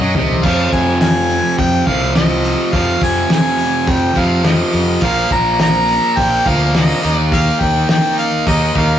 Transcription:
Already playing: D#5
0.00 F#2 F#3
0.14 C2 C3, floor tom
0.29 floor tom
0.43 F2 C3 F3 F5, kick, crash
0.72 F2 G#5, kick, open hi-hat
1.00 G#5, snare, open hi-hat
1.30 open hi-hat
1.58 F2 G5, kick, open hi-hat
1.87 C2 F2 C3 F3 F5, kick, open hi-hat
2.15 F2 C3 F3 D#5, snare, open hi-hat
2.44 open hi-hat
2.72 F2 C3 F3 F5, kick, open hi-hat
3.01 F2 G#5, kick, open hi-hat
3.30 G#5, snare, open hi-hat
3.59 open hi-hat
3.87 F2 G5, kick, open hi-hat
4.15 F2 C3 F3 F5, kick, open hi-hat
4.44 F2 C3 F3 D#5, snare, open hi-hat
4.73 F2, open hi-hat
5.01 A#1 A#2 F3 A#3 F5, kick, open hi-hat
5.31 A#1 A#5, kick, open hi-hat
5.59 A#5, snare, open hi-hat
5.88 open hi-hat
6.17 A#1 G5, kick, open hi-hat
6.46 D2 A#2 F3 A#3 F5, kick, open hi-hat
6.75 A#2 F3 A#3 D#5, snare, open hi-hat
7.02 D#2 D#3 A#3 D#4, open hi-hat
7.32 F5, kick, open hi-hat
7.60 D#2 G5, kick, open hi-hat
7.89 G5, snare, open hi-hat
8.18 F5, open hi-hat
8.47 D#2 D#3 A#3 D#4 D#5, kick, open hi-hat
8.75 D#2 D#3 A#3 D#4 F5, kick, open hi-hat

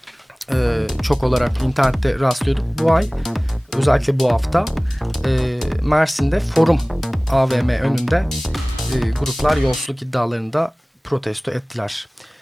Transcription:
0.52 D#2, kick
0.65 D#2
0.89 D#1, closed hi-hat
0.99 kick
1.13 closed hi-hat
1.23 A#1
1.36 D#1, closed hi-hat
1.47 A#1, kick
1.60 D#2, closed hi-hat
1.83 D#1, closed hi-hat
1.94 kick
2.31 closed hi-hat
2.41 A#1, kick
2.55 A#1
2.78 A#2, closed hi-hat
2.88 kick
3.02 closed hi-hat
3.12 F1
3.25 A#2, closed hi-hat
3.35 F1, kick
3.49 A#1, closed hi-hat
3.72 A#2, closed hi-hat
3.83 kick
4.20 closed hi-hat
4.30 D#2, kick
4.43 D#2
4.67 D#1, closed hi-hat
4.77 kick
4.91 closed hi-hat
5.01 A#1
5.14 D#1, closed hi-hat
5.24 A#1, kick
5.38 D#2, closed hi-hat
5.61 D#1, closed hi-hat
5.72 kick
6.09 closed hi-hat
6.19 A#1, kick
6.32 A#1
6.56 A#2, closed hi-hat
6.66 kick
6.79 closed hi-hat
6.90 F1
7.03 A#2, closed hi-hat
7.13 F1, kick
7.27 A#1, closed hi-hat
7.50 A#2, closed hi-hat
7.61 D2, kick
7.74 F2
7.84 A#2
7.98 closed hi-hat
8.08 D#2, kick
8.21 D#2
8.31 open hi-hat
8.45 D#1, closed hi-hat
8.55 kick, snare
8.69 closed hi-hat
8.78 A#1, open hi-hat
8.92 D#1, closed hi-hat
9.02 A#1, kick
9.15 D#2, closed hi-hat
9.26 open hi-hat
9.39 D#1, closed hi-hat
9.50 kick, snare
9.73 open hi-hat

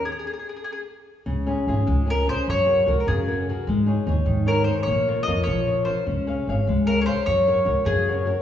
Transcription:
0.05 G#4
0.12 G#4
0.19 G#4
0.27 G#4
0.33 G#4
0.39 G#4
0.49 G#4
0.57 G#4
0.64 G#4
0.72 G#4
1.26 C#2 C#3
1.47 C#4 F4 G#4
1.67 G#1 C#4 F4 G#4
1.86 C#2 G#3
2.06 C#4 F4 G#4
2.10 A#4
2.26 C#4 F4 G#4 C5
2.47 F#2 F#3 C#5
2.66 F#4 G#4 A#4
2.86 C#2 F#4 G#4 A#4
3.00 A#4
3.07 F#2 C#3 G#4
3.28 F#4 G#4 A#4
3.49 F#4 G#4 A#4
3.67 G#2 G#3
3.86 D#4 G#4 C#5
4.07 D#2 D#4 G#4 C#5
4.26 G#2 D#3
4.46 D#4 G#4 A#4 C#5
4.64 D#4 G#4 C5 C#5
4.83 A#1 C#5
4.88 A#3
5.08 F4 A#4 C#5
5.23 D#5
5.27 F2 F4 A#4 C#5
5.44 A#1 F3 C#5
5.67 F4 A#4 C#5
5.85 F4 A#4 C5 C#5
6.07 C#2 C#4
6.27 G#4 C#5 F5
6.47 G#1 G#4 C#5 F5
6.67 C#2 G#3
6.85 G#4 A#4 C#5 F5
7.01 C#5
7.06 G#4 C5 C#5 F5
7.26 F#2 F#3 C#5
7.47 F#4 A#4 C#5
7.65 C#2 F#4 A#4 C#5
7.85 F#2 C#3 G#4
8.08 F#4 A#4 C#5
8.25 F#4 A#4 C#5

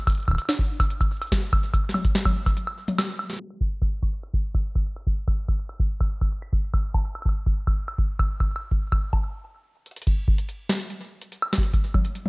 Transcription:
0.07 kick, closed hi-hat, high woodblock
0.09 closed hi-hat
0.12 closed hi-hat
0.15 closed hi-hat
0.17 closed hi-hat
0.20 closed hi-hat
0.22 closed hi-hat
0.25 kick, closed hi-hat, high woodblock
0.30 kick, high woodblock
0.33 kick, high woodblock
0.35 kick, closed hi-hat, high woodblock
0.42 high woodblock
0.45 snare, closed hi-hat, high woodblock
0.49 high woodblock
0.59 kick
0.80 kick, closed hi-hat, high woodblock
0.90 closed hi-hat
1.01 kick, cabasa, high woodblock
1.11 cabasa
1.16 cabasa
1.22 closed hi-hat, cabasa, high woodblock
1.27 cabasa
1.32 kick, snare, closed hi-hat
1.53 kick, high woodblock
1.74 kick, closed hi-hat, high woodblock
1.89 snare
1.94 high tom, cabasa, high woodblock
2.05 kick, closed hi-hat
2.15 snare, closed hi-hat
2.26 kick, high tom, high woodblock
2.46 kick, closed hi-hat, high woodblock
2.57 closed hi-hat
2.67 high woodblock
2.88 closed hi-hat, high tom, cabasa
2.98 snare, closed hi-hat, high woodblock
3.19 high woodblock
3.30 snare, closed hi-hat, cabasa
3.33 snare
3.37 snare, cabasa
3.44 cabasa
3.51 high woodblock
3.61 kick
3.82 kick, high woodblock
4.03 kick, high woodblock
4.24 high woodblock
4.34 kick
4.55 kick, high woodblock
4.75 kick, high woodblock
4.96 high woodblock
5.07 kick
5.28 kick, high woodblock
5.48 kick, high woodblock
5.69 high woodblock
5.80 kick
6.00 kick, high woodblock
6.21 kick, high woodblock
6.42 high woodblock
6.53 kick
6.73 kick, high woodblock
6.94 kick, high woodblock
7.15 high woodblock
7.22 kick, high woodblock
7.29 high woodblock
7.46 kick
7.67 kick, high woodblock
7.88 high woodblock
7.98 kick
8.19 kick, high woodblock
8.40 kick, high woodblock
8.56 high woodblock
8.71 kick
8.92 kick, high woodblock
9.13 kick, high woodblock
9.86 closed hi-hat
9.91 closed hi-hat
9.96 closed hi-hat
10.02 closed hi-hat
10.07 kick, closed hi-hat, crash
10.28 kick
10.38 closed hi-hat
10.48 closed hi-hat
10.69 snare
10.80 closed hi-hat
10.90 closed hi-hat
11.21 closed hi-hat
11.32 closed hi-hat
11.42 high woodblock
11.53 snare, high woodblock
11.58 kick
11.63 closed hi-hat
11.73 kick, closed hi-hat
11.94 kick, high tom, high woodblock
12.05 closed hi-hat
12.15 closed hi-hat
12.26 high tom

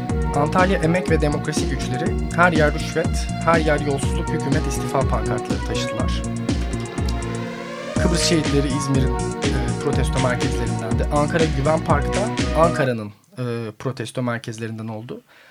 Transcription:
Already playing: D#3 F#3 F#4
0.09 D#2 A#3 A#4, kick, closed hi-hat
0.22 closed hi-hat
0.34 A#1, closed hi-hat
0.46 closed hi-hat
0.59 D#2 G#4, kick, snare, closed hi-hat
0.71 closed hi-hat
0.83 A#1, closed hi-hat
0.95 closed hi-hat
1.08 D#2 F#4, kick, closed hi-hat
1.20 closed hi-hat
1.32 A#1, closed hi-hat
1.45 closed hi-hat
1.57 D#2 F4, kick, snare, closed hi-hat
1.69 closed hi-hat
1.81 A#1 F#4, closed hi-hat
1.94 closed hi-hat
2.06 D#2 F5, kick, closed hi-hat
2.19 closed hi-hat
2.31 A#1, closed hi-hat
2.43 closed hi-hat
2.55 D#2, kick, snare, closed hi-hat
2.68 closed hi-hat
2.80 A#1, closed hi-hat
2.92 closed hi-hat
3.04 D#2, kick, closed hi-hat
3.17 closed hi-hat
3.29 A#1, closed hi-hat
3.41 closed hi-hat
3.54 D#2 F#4, kick, snare, closed hi-hat
3.66 closed hi-hat
3.78 A#1, closed hi-hat
3.91 closed hi-hat
4.03 B1 D#3 F#3 B3 F#4 A#4, kick, closed hi-hat, riser
4.15 closed hi-hat
4.27 B2, closed hi-hat
4.40 closed hi-hat
4.52 B1 G#4, kick, snare, closed hi-hat
4.64 closed hi-hat
4.76 B2, closed hi-hat
4.89 closed hi-hat
5.01 B1 F#4, kick, closed hi-hat
5.13 closed hi-hat
5.26 B2, closed hi-hat
5.38 closed hi-hat
5.50 B1 B4, kick, snare, closed hi-hat
5.63 closed hi-hat
5.75 B2 C#5, closed hi-hat
5.87 closed hi-hat
6.00 A#1 C#3 F3 A#3 F4, kick, closed hi-hat
6.12 closed hi-hat
6.24 A#2, closed hi-hat
6.36 closed hi-hat
6.49 A#1, kick, snare, closed hi-hat
6.61 closed hi-hat
6.73 A#2, closed hi-hat
6.86 closed hi-hat
6.98 A#1, kick, closed hi-hat
7.10 closed hi-hat
7.22 A#2, closed hi-hat
7.35 closed hi-hat
7.96 D#2 D#3 F#3 A#3 F#4 A#4 D#5, kick, closed hi-hat, crash
8.09 closed hi-hat
8.21 A#1, clap, open hi-hat
8.33 closed hi-hat
8.45 D#2, kick, snare, clap, closed hi-hat
8.70 A#1 A#4 C#5, open hi-hat
8.82 closed hi-hat
8.94 D#2 F#4 A#4, kick, closed hi-hat
9.07 closed hi-hat
9.19 A#1, open hi-hat
9.31 closed hi-hat
9.44 D#2 D#4 G#4, kick, snare, clap, closed hi-hat
9.56 closed hi-hat
9.68 A#1 F#4 A#4, open hi-hat
9.81 closed hi-hat
9.93 D#2, kick, closed hi-hat
10.05 closed hi-hat
10.17 A#1, clap, open hi-hat
10.30 closed hi-hat
10.42 D#2, kick, snare, clap, closed hi-hat
10.54 closed hi-hat
10.67 A#1, open hi-hat
10.79 closed hi-hat
10.91 D#2, kick, closed hi-hat
11.04 closed hi-hat
11.16 A#1, open hi-hat
11.28 closed hi-hat
11.40 D#2, kick, snare, clap, closed hi-hat
11.53 closed hi-hat
11.65 A#1, open hi-hat
11.77 closed hi-hat
11.90 B1 B3 F#4 B4, kick, closed hi-hat
12.02 closed hi-hat
12.14 B2, clap, open hi-hat
12.27 closed hi-hat
12.39 B1 B4 D#5, kick, snare, clap, closed hi-hat
12.63 B2, open hi-hat
12.76 closed hi-hat

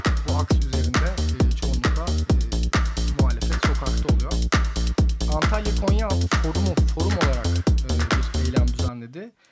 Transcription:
0.06 kick, clap, closed hi-hat
0.17 closed hi-hat
0.28 F2, open hi-hat
0.39 closed hi-hat
0.50 kick, closed hi-hat
0.62 closed hi-hat
0.73 D#2, open hi-hat
0.84 closed hi-hat
0.95 kick, clap, closed hi-hat
1.06 closed hi-hat
1.18 D#2, open hi-hat
1.29 closed hi-hat
1.40 kick, closed hi-hat
1.51 closed hi-hat
1.62 A#1, open hi-hat
1.74 closed hi-hat
1.85 kick, clap, closed hi-hat
1.96 closed hi-hat
2.07 D#2, open hi-hat
2.18 closed hi-hat
2.30 kick, closed hi-hat
2.41 closed hi-hat
2.52 A#1, open hi-hat
2.63 closed hi-hat
2.74 kick, clap, closed hi-hat
2.86 closed hi-hat
2.97 A#1, open hi-hat
3.08 closed hi-hat
3.19 kick, closed hi-hat
3.30 closed hi-hat
3.41 A#1, open hi-hat
3.53 clap, closed hi-hat
3.64 kick, clap, closed hi-hat
3.75 closed hi-hat
3.86 A#1, open hi-hat
3.97 closed hi-hat
4.09 kick, closed hi-hat
4.20 closed hi-hat
4.31 A#1, open hi-hat
4.42 closed hi-hat
4.53 kick, clap, closed hi-hat
4.65 closed hi-hat
4.76 A#1, open hi-hat
4.87 closed hi-hat
4.98 kick, closed hi-hat
5.09 closed hi-hat
5.21 A#1, open hi-hat
5.32 closed hi-hat
5.43 kick, clap, closed hi-hat
5.54 closed hi-hat
5.65 A#1, open hi-hat
5.77 closed hi-hat
5.88 kick, closed hi-hat
5.99 closed hi-hat
6.10 F2, open hi-hat
6.21 closed hi-hat
6.33 kick, clap, closed hi-hat
6.44 closed hi-hat
6.55 F2, open hi-hat
6.66 closed hi-hat
6.77 kick, closed hi-hat
6.88 closed hi-hat
7.00 F2, open hi-hat
7.11 clap, closed hi-hat
7.22 kick, clap, closed hi-hat
7.33 closed hi-hat
7.44 F2, open hi-hat
7.56 closed hi-hat
7.67 kick, closed hi-hat
7.78 closed hi-hat
7.89 D#2, open hi-hat
8.00 clap, closed hi-hat
8.12 kick, clap, closed hi-hat
8.23 closed hi-hat
8.34 D#2, open hi-hat
8.45 closed hi-hat
8.56 kick, closed hi-hat
8.68 closed hi-hat
8.79 F2, open hi-hat

